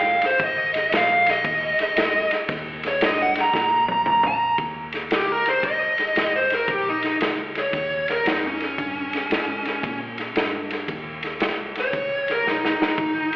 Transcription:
Already playing: G1 F5
0.22 snare, ride
0.26 C5
0.40 G#1, kick, ride
0.44 D#5
0.74 snare, ride
0.92 A#1, snare, ride
0.96 F5
1.26 D#5, snare, ride
1.44 D#2, kick, ride
1.78 muted fingered electric bass stroke, snare, ride
1.97 F#2, snare, ride
2.31 muted fingered electric bass stroke, snare, ride
2.49 D#2, kick, snare, ride
2.83 snare, ride
2.88 C#5
3.01 G2, snare, ride
3.05 D#5
3.22 F#5
3.35 snare, ride
3.41 A#5
3.54 A#2, kick, snare
3.88 A#5, high tom
4.06 F2, mid tom
4.10 A#5
4.23 mid tom
4.28 A#5
4.58 D#2, kick, ride
4.92 snare, ride
5.11 C#2, snare, ride
5.15 G4
5.32 A#4
5.46 C5, snare, ride
5.63 C2 D#5, kick, ride
5.98 snare, ride
6.16 G1, snare, ride
6.36 C5
6.50 A#4, snare, ride
6.68 A#1, kick, ride
6.72 G4
6.89 D#4
7.03 snare, ride
7.20 C#2, snare, ride
7.55 C#5, snare, ride
7.73 D#2, kick, snare, ride
8.08 A#4, snare, ride
8.25 F2, snare, ride
8.30 D#4
8.47 C#4
8.60 snare, ride
8.78 G2, kick, ride
9.13 snare, ride
9.30 G#2, snare, ride
9.65 snare, ride
9.83 A#2, kick, ride
10.18 snare, ride
10.36 G2, snare, ride
10.70 snare, ride
10.88 D#2, kick, ride
11.23 snare, ride
11.40 C2, snare, ride
11.75 snare, ride
11.80 C#5
11.93 C#2, kick, ride
12.28 A#4, snare, ride
12.46 A#1 D#4, snare
12.65 D#4, snare
12.80 muted fingered electric bass stroke, snare
12.98 G#1, kick, ride

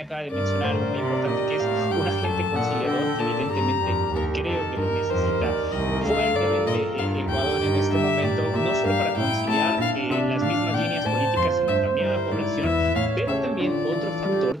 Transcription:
0.30 G2 A#4 D5
0.62 A2 D4 A#4 C5 D5
0.94 C3 G4 D5
1.26 A#2 D4 A#4 D5 D#5
1.59 A2 F5
1.90 G2 D4 A#4 D5 G5
2.22 F#2 A4 A5
2.54 A#2 D4 A4 D5 F#5
2.86 D3 G5
3.18 A#2 D4 A4 D5 A5
3.50 G2 G4 A#5
3.81 F2 D4 G4 A#4
4.12 D#2 G4 A#4
4.45 F2 D#4 G4 A4 A#4
4.76 G2 A#4
5.08 F2 D#4 G4 A#4 C5
5.40 D#2 D5
5.72 C2 D#4 G4 A#4 D#5
6.01 D2 A4 F5
6.34 G2 F4 A#4 D5
6.66 A#2 D#5
6.97 G2 F4 A#4 F5
7.29 D#2 G4 G5
7.61 G2 D#4 G4 A#4
7.91 G2 G4 E5
8.23 A2 D4 G4 A#4 D5
8.54 A#2 G4 E5
8.85 G2 D4 G4 A#4 F5
9.16 A2 E4 G5
9.48 A3 C#4 E4 A4 A5
9.79 A#2 D4 F5
10.10 C3 D4 D5 E5
10.41 A2 F5
10.73 A#2 D4 D5 G5
11.05 A2 C5 A5
11.37 F2 F4 C5 C6
11.68 G2 E5
11.99 G3 E4 A#4 C5
12.31 G#2 E4 D5
12.63 E2 B3 E4 B4 E5
12.95 A2 C#5 F5
13.27 C#3 C#4 G4 A4 E5
13.60 D3 F4 D5
13.92 E3 D4 F4 A4
14.25 G3 G4

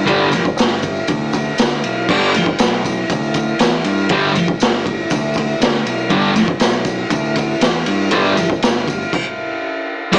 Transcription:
0.06 G1 G2 D3 G3, kick, ride, tambourine
0.32 snare, ride, tambourine
0.45 kick, tambourine
0.56 G1, snare, ride, tambourine
0.69 tambourine
0.83 kick, ride, tambourine
0.95 tambourine
1.07 D2, kick, ride, tambourine
1.33 kick, ride, tambourine
1.45 tambourine
1.58 D2, snare, ride, tambourine
1.72 tambourine
1.84 B1, ride, tambourine
2.08 G1 G2 D3 G3, kick, crash
2.34 snare, ride, tambourine
2.46 kick
2.59 B1, snare, ride, tambourine
2.85 kick, ride, tambourine
3.09 D2, kick, ride, tambourine
3.23 tambourine
3.34 kick, ride, tambourine
3.48 tambourine
3.59 E2, snare, ride, tambourine
3.84 G2, ride, tambourine
3.99 tambourine
4.09 G1 G2 D3 G3, kick, ride
4.35 ride, tambourine
4.48 kick
4.60 G1, snare, ride, tambourine
4.86 kick, ride
5.10 D2, kick, ride, tambourine
5.23 tambourine
5.34 kick, ride, tambourine
5.49 tambourine
5.60 D2, snare, ride, tambourine
5.86 B1, ride, tambourine
5.99 tambourine
6.10 G1 G2 D3 G3, kick, ride
6.36 snare, ride, tambourine
6.48 kick
6.60 B1, snare, ride, tambourine
6.85 kick, ride, tambourine
7.10 D2, kick, ride, tambourine
7.25 tambourine
7.36 kick, ride, tambourine
7.51 tambourine
7.61 E2, snare, ride, tambourine
7.86 G2, ride, tambourine
8.02 tambourine
8.11 G1 G2 D3 G3, kick, ride
8.15 tambourine
8.26 tambourine
8.37 ride, tambourine
8.50 kick, tambourine
8.62 G1, snare, ride, tambourine
8.79 tambourine
8.88 kick, ride, tambourine
9.02 tambourine
9.13 kick, crash
10.12 G1 G2 D3 G3, kick, crash

